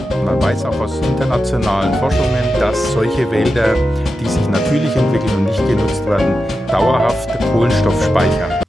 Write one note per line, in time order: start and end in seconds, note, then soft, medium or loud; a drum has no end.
0.01 0.12 D#5 medium
0.10 0.40 C2 medium
0.10 0.69 D#4 medium
0.10 0.69 G4 soft
0.10 0.28 C5 medium
0.10 brush sweep soft
0.10 kick soft
0.10 snare soft
0.29 0.69 D#3 medium
0.29 0.69 G3 medium
0.29 0.69 A#3 soft
0.29 0.69 C4 medium
0.29 0.41 C5 medium
0.40 0.70 G2 medium
0.40 0.60 A#4 medium
0.40 kick soft
0.40 snare medium
0.40 hi-hat pedal soft
0.60 0.72 C#5 medium
0.71 1.00 D#2 medium
0.71 0.92 D#4 medium
0.71 0.92 G4 medium
0.71 0.77 C5 medium
0.71 brush sweep soft
0.71 kick soft
0.71 snare soft
0.91 1.31 D#4 soft
0.91 1.31 G4 soft
0.91 1.19 A#4 medium
1.02 1.31 C#2 medium
1.02 1.19 D#3 medium
1.02 1.19 G3 soft
1.02 1.19 A#3 medium
1.02 1.19 C4 medium
1.02 kick soft
1.02 snare medium
1.02 hi-hat pedal soft
1.21 1.31 C5 medium
1.21 snare soft
1.32 1.61 B1 medium
1.32 1.90 F#4 medium
1.32 1.90 A4 medium
1.32 1.83 C#5 medium
1.32 brush sweep soft
1.32 kick soft
1.32 snare soft
1.62 1.91 A1 medium
1.62 kick soft
1.62 snare medium
1.62 hi-hat pedal soft
1.81 1.92 D#3 medium
1.81 1.92 F#3 soft
1.81 1.92 A3 soft
1.81 1.92 C#4 medium
1.81 1.93 F5 medium
1.81 snare soft
1.92 2.22 F#1 medium
1.92 2.13 A4 medium
1.92 2.11 D#5 medium
1.92 2.10 F#5 medium
1.92 brush sweep soft
1.92 kick soft
1.92 snare soft
2.11 2.52 F#4 soft
2.11 2.52 A4 medium
2.11 2.40 D#5 medium
2.11 kick medium
2.11 ride medium
2.23 2.52 G#1 medium
2.23 hi-hat pedal medium
2.42 2.54 D#5 medium
2.42 snare soft
2.53 2.83 A#1 medium
2.53 2.74 F4 medium
2.53 2.73 G#4 medium
2.53 2.72 C5 medium
2.53 brush sweep soft
2.53 kick soft
2.53 snare soft
2.73 3.04 F4 medium
2.73 3.30 G#4 medium
2.73 3.04 C5 medium
2.84 3.01 C#2 medium
2.84 kick soft
2.84 snare medium
2.84 hi-hat pedal medium
3.03 3.61 C#4 medium
3.03 3.61 F4 medium
3.03 3.42 A#4 medium
3.03 muted upright bass stroke soft
3.14 3.44 F2 medium
3.14 brush sweep soft
3.14 kick soft
3.14 snare soft
3.34 3.44 C#3 medium
3.34 3.44 F3 medium
3.34 3.44 G#3 medium
3.34 3.45 C4 medium
3.45 3.74 C2 medium
3.45 kick soft
3.45 snare medium
3.45 hi-hat pedal soft
3.55 snare soft
3.63 4.56 B4 medium
3.63 snare soft
3.65 4.52 D#4 medium
3.65 4.52 F4 medium
3.65 snare soft
3.75 4.04 C#2 medium
3.75 brush sweep soft
3.75 kick soft
3.75 snare soft
4.05 4.35 D#2 medium
4.05 kick soft
4.05 snare medium
4.05 hi-hat pedal medium
4.24 4.65 D#3 medium
4.24 4.65 F3 medium
4.24 4.65 G#3 medium
4.24 4.65 B3 medium
4.24 snare soft
4.36 4.65 G#2 medium
4.36 brush sweep soft
4.36 kick soft
4.36 snare soft
4.54 4.95 G#4 medium
4.54 4.95 B4 medium
4.54 4.83 D#5 medium
4.54 snare medium
4.54 ride medium
4.66 4.96 A#2 medium
4.66 hi-hat pedal medium
4.85 4.97 D#5 medium
4.85 snare soft
4.96 5.14 C3 medium
4.96 5.14 D#3 medium
4.96 5.14 G3 medium
4.96 5.14 A#3 medium
4.96 5.15 C4 medium
4.96 5.54 D#4 medium
4.96 5.54 G4 medium
4.96 5.14 C5 medium
4.96 brush sweep soft
4.96 kick soft
4.96 snare soft
5.15 5.27 C5 medium
5.15 muted upright bass stroke soft
5.27 5.56 G2 medium
5.27 5.45 A#4 medium
5.27 kick soft
5.27 snare medium
5.27 hi-hat pedal medium
5.46 5.58 C#5 medium
5.57 5.87 C2 medium
5.57 5.75 D#3 medium
5.57 5.75 G3 medium
5.57 5.75 A#3 medium
5.57 5.75 C4 medium
5.57 5.77 D#4 medium
5.57 5.77 G4 medium
5.57 5.77 C5 medium
5.57 brush sweep soft
5.57 kick soft
5.57 snare soft
5.68 snare soft
5.77 6.16 D#4 soft
5.77 6.17 G4 medium
5.77 6.05 A#4 medium
5.77 snare soft
5.87 6.17 G1 medium
5.87 kick soft
5.87 snare medium
5.87 hi-hat pedal soft
6.07 6.19 C5 medium
6.18 6.48 A1 medium
6.18 6.35 E3 medium
6.18 6.36 G3 medium
6.18 6.36 B3 soft
6.18 6.36 C#4 medium
6.18 6.76 E4 medium
6.18 6.76 G4 medium
6.18 6.64 C#5 medium
6.18 brush sweep medium
6.18 kick soft
6.18 snare soft
6.48 6.78 B1 medium
6.48 kick soft
6.48 snare medium
6.48 hi-hat pedal medium
6.67 6.74 E5 medium
6.67 snare soft
6.78 7.08 G1 medium
6.78 6.96 E3 medium
6.78 6.97 G3 soft
6.78 6.97 B3 medium
6.78 6.97 E4 medium
6.78 7.00 C#5 medium
6.78 6.98 E5 medium
6.78 6.99 A5 medium
6.78 brush sweep soft
6.78 kick soft
6.78 snare soft
7.00 7.38 G4 medium
7.00 7.39 C#5 medium
7.00 7.27 E5 loud
7.09 7.39 A1 medium
7.09 kick soft
7.09 snare medium
7.09 hi-hat pedal soft
7.28 7.40 E5 medium
7.28 snare soft
7.39 7.69 G#1 medium
7.39 7.57 D#3 medium
7.39 7.57 G3 medium
7.39 7.57 A#3 medium
7.39 7.58 C4 medium
7.39 7.58 C5 medium
7.39 brush sweep medium
7.39 kick soft
7.39 snare soft
7.44 7.61 D#4 medium
7.44 7.61 G4 medium
7.62 7.71 D#4 medium
7.62 7.99 G4 medium
7.62 7.91 C5 medium
7.69 7.99 G1 medium
7.69 8.01 D#3 medium
7.69 8.01 G3 medium
7.69 8.01 A#3 soft
7.69 8.01 D#4 medium
7.69 kick soft
7.69 snare medium
7.69 hi-hat pedal medium
7.80 snare soft
7.88 8.00 A#4 medium
7.88 snare soft
7.90 snare soft
8.00 8.30 F1 medium
8.00 8.20 D#4 medium
8.00 8.19 A4 medium
8.00 8.19 C5 medium
8.00 brush sweep soft
8.00 kick soft
8.00 snare soft
8.19 8.30 D#3 medium
8.19 8.30 G3 medium
8.19 8.30 A3 medium
8.19 8.30 D#4 medium
8.19 8.59 A4 medium
8.19 8.59 C5 medium
8.19 8.51 D#5 medium
8.19 snare medium
8.19 ride medium
8.31 8.60 A1 medium
8.31 hi-hat pedal soft
8.50 8.62 F5 medium
8.50 snare soft